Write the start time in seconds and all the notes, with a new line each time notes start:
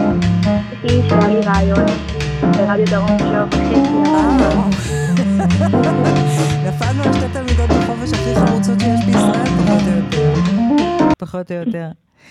Already playing: F2 G#3
0.10 F3, kick
0.22 G#2, hi-hat pedal, ride
0.43 G#3, kick, ride
0.56 A#2
0.77 D3
0.88 G2, hi-hat pedal, ride
1.09 F3 A#3 D#4 G#4, ride
1.21 F2 G#3, ride
1.42 F3, muted upright bass stroke, ride
1.53 D#2, hi-hat pedal, ride
1.75 C3 F3 G#3 A#3 D#4, ride
1.87 D2, snare, ride
2.08 D3, kick, ride
2.20 C2, hi-hat pedal, ride
2.42 D3 F3 G3 C4 F4
2.53 A#1 G#3, ride
2.76 F3
2.86 G#1, hi-hat pedal, ride
3.07 G#3, kick, ride
3.19 C2 D3 G3 C4 F4, ride
3.51 D2 D3 G3 C4 F4, hi-hat pedal, ride
3.63 snare
3.73 C#4, snare
3.84 A#1 D4, ride
4.05 D#4, ride
4.17 C2, hi-hat pedal
4.21 D4
4.28 C4, snare
4.39 D#3 G#3 D4 G4, snare, ride
4.51 D2 G3, ride
4.72 A#2, ride
4.83 D#2, hi-hat pedal
4.87 D3
5.07 F3
5.16 F2, ride
5.22 G3
5.40 F3
5.50 G2, hi-hat pedal, ride
5.55 G3
5.73 D3 D#3 G3 C4 F4
5.83 G#2, ride
5.88 D3
6.04 D3 G3 C4 F4, snare
6.16 C3, hi-hat pedal, ride
6.37 snare
6.50 A#2, ride
6.71 muted upright bass stroke
6.82 G#2, hi-hat pedal, ride
7.03 D3 G3 C4 F4, ride
7.15 F2, ride
7.48 D#2, hi-hat pedal, ride
7.69 D3 G3 C4 F4, snare
7.81 D2, ride
8.04 G#2
8.13 C2 C3, hi-hat pedal, ride
8.36 D#3 F3 G#3 D4 G4
8.47 A#1 G3, ride
8.79 G#1 A#3, hi-hat pedal, ride
9.01 G3, ride
9.12 A#1 D3 G3 G#3 C4 F4, ride
9.34 C3, ride
9.46 C2 F3, hi-hat pedal, ride
9.57 snare
9.67 G#3, snare, ride
9.78 D2 G3, ride
10.01 A#2
10.12 D#2 D3, hi-hat pedal, ride
10.34 F3, snare
10.45 F2 G3, ride
10.57 A#3
10.66 D4, muted upright bass stroke
10.78 D2 F4, hi-hat pedal, ride
10.99 D3 G3 C4 D#4 F4, ride
11.10 F2, ride